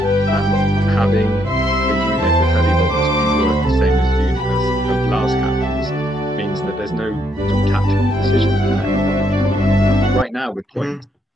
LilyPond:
<<
  \new Staff \with { instrumentName = "Violin section" } { \time 6/8 \key e \minor \tempo 4. = 83 g''2~ g''8 r8 | \key d \mixolydian c'''4 b''8 a''8 g''4 | d'''4 b''8 a''8 fis''4 | b''4 g''8 fis''4 e''8 |
d''4. r4. | b''4 a''8 g''4 fis''8 | e''4 d''8 e''4 fis''8 | }
  \new Staff \with { instrumentName = "Violin section" } { \time 6/8 \key e \minor << { b'8 g'8 b'8 g'8 b'8 g'8 | \key d \mixolydian c''2. | a'2. | b'4. a'4. |
a'2~ a'8 r8 | <b' d''>16 <g' b'>16 <b' d''>16 <g' b'>16 <b' d''>16 <g' b'>16 <e' c''>16 <g' e''>16 <e' c''>16 <g' e''>16 <e' c''>16 <g' e''>16 | <c'' d''>16 <a' c''>16 <c'' d''>16 <a' c''>16 <c'' d''>16 <a' c''>16 <c'' d''>16 <a' c''>16 <c'' d''>16 <a' c''>16 <c'' d''>16 <a' c''>16 | } \\ { g'8 e'8 g'8 e'8 g'8 e'8 | e'4. e'4. | fis'4. a'4. | g'2. |
fis'2~ fis'8 r8 | r2. | r2. | } >> }
  \new Staff \with { instrumentName = "Viola section" } { \time 6/8 \key e \minor b'8 e''8 c''8 b'4. | \key d \mixolydian e''4. c''4.~ | c''4. a'4. | g'2. |
fis'2~ fis'16 r8. | <g d'>16 b16 <g d'>16 b16 <g d'>16 b16 <g e'>16 <c' g'>16 <g e'>16 <c' g'>16 <g e'>16 <c' g'>16 | <d' fis'>16 <c' d'>16 <d' fis'>16 <c' d'>16 <d' fis'>16 <c' d'>16 <d' fis'>16 <c' d'>16 <d' fis'>16 <c' d'>16 <d' fis'>16 <c' d'>16 | }
  \new Staff \with { instrumentName = "Cello section" } { \clef bass \time 6/8 \key e \minor g,2. | \key d \mixolydian c4. e4. | d4. c4. | b,4. c4. |
d4. fis8 e8 d8 | g,4. g,4. | g,4. g,4. | }
  \new Staff \with { instrumentName = "Double bass section" } { \clef bass \time 6/8 \key e \minor g,,2. | \key d \mixolydian c,4. e,4. | d,4. c,4. | b,,4. c,4. |
d,2~ d,8 r8 | g,,4. g,,4. | g,,4. g,,4. | }
>>